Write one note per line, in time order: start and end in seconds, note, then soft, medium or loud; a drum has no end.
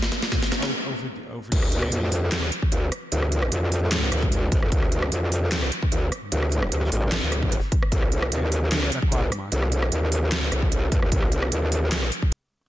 0.02 snare medium
0.12 snare loud
0.12 closed hi-hat medium
0.22 snare medium
0.32 kick loud
0.32 snare medium
0.42 snare medium
0.52 snare loud
0.52 closed hi-hat medium
0.62 snare medium
1.52 1.90 D2 medium
1.52 kick loud
1.52 closed hi-hat medium
1.52 crash loud
1.62 cross-stick medium
1.72 closed hi-hat medium
1.82 cross-stick medium
1.92 2.33 F2 medium
1.92 closed hi-hat medium
2.12 open hi-hat medium
2.32 2.50 E2 medium
2.32 snare loud
2.32 clap medium
2.32 closed hi-hat medium
2.42 cross-stick medium
2.52 closed hi-hat medium
2.62 kick medium
2.72 2.90 D2 medium
2.72 closed hi-hat medium
2.92 cross-stick soft
2.92 closed hi-hat medium
3.12 3.50 D2 medium
3.12 closed hi-hat medium
3.22 cross-stick medium
3.32 closed hi-hat medium
3.42 cross-stick medium
3.52 4.10 F2 medium
3.52 closed hi-hat medium
3.72 open hi-hat medium
3.92 snare loud
3.92 clap medium
3.92 closed hi-hat medium
4.12 4.50 D2 loud
4.12 cross-stick medium
4.12 closed hi-hat medium
4.22 kick medium
4.32 closed hi-hat medium
4.52 4.61 A1 loud
4.52 kick loud
4.52 closed hi-hat medium
4.62 4.70 F2 loud
4.62 cross-stick medium
4.72 5.10 D2 loud
4.72 kick loud
4.72 closed hi-hat medium
4.82 cross-stick medium
4.92 closed hi-hat medium
5.02 cross-stick medium
5.12 5.70 F2 medium
5.12 closed hi-hat medium
5.32 open hi-hat medium
5.52 snare loud
5.52 clap medium
5.52 closed hi-hat medium
5.62 cross-stick medium
5.72 closed hi-hat medium
5.83 kick medium
5.92 6.10 D2 loud
5.92 closed hi-hat medium
6.12 cross-stick medium
6.12 closed hi-hat soft
6.32 6.70 D2 medium
6.32 closed hi-hat medium
6.43 cross-stick medium
6.52 closed hi-hat soft
6.63 cross-stick medium
6.72 6.90 D2 loud
6.72 closed hi-hat medium
6.92 7.21 A1 loud
6.92 open hi-hat medium
7.12 snare loud
7.12 clap medium
7.12 closed hi-hat medium
7.23 7.61 D2 loud
7.32 cross-stick medium
7.32 closed hi-hat medium
7.42 kick medium
7.52 closed hi-hat medium
7.72 kick loud
7.72 closed hi-hat soft
7.83 cross-stick medium
7.92 8.30 C2 medium
7.92 kick loud
7.92 closed hi-hat medium
8.02 cross-stick medium
8.12 closed hi-hat medium
8.22 cross-stick medium
8.32 8.73 D#2 medium
8.32 closed hi-hat medium
8.52 open hi-hat medium
8.72 8.90 D2 medium
8.72 snare loud
8.72 clap medium
8.72 closed hi-hat medium
8.82 cross-stick medium
8.92 closed hi-hat medium
9.02 kick medium
9.12 9.30 C2 medium
9.12 closed hi-hat medium
9.32 cross-stick medium
9.32 closed hi-hat soft
9.52 9.90 C2 loud
9.52 closed hi-hat medium
9.62 cross-stick medium
9.72 closed hi-hat medium
9.82 cross-stick medium
9.92 10.33 D#2 medium
9.92 closed hi-hat medium
10.12 open hi-hat loud
10.32 10.50 D2 medium
10.32 snare loud
10.32 clap medium
10.32 closed hi-hat medium
10.52 10.90 C2 loud
10.52 cross-stick medium
10.52 closed hi-hat medium
10.62 kick medium
10.72 closed hi-hat medium
10.92 11.01 G2 loud
10.92 kick loud
10.92 closed hi-hat medium
11.02 11.10 D#2 loud
11.02 cross-stick medium
11.12 11.50 C2 loud
11.12 kick loud
11.12 closed hi-hat medium
11.23 cross-stick medium
11.32 closed hi-hat medium
11.42 cross-stick medium
11.52 12.10 D#2 loud
11.52 closed hi-hat medium
11.72 open hi-hat loud
11.92 snare loud
11.92 clap medium
11.92 closed hi-hat medium
12.03 cross-stick medium
12.12 closed hi-hat medium
12.22 kick medium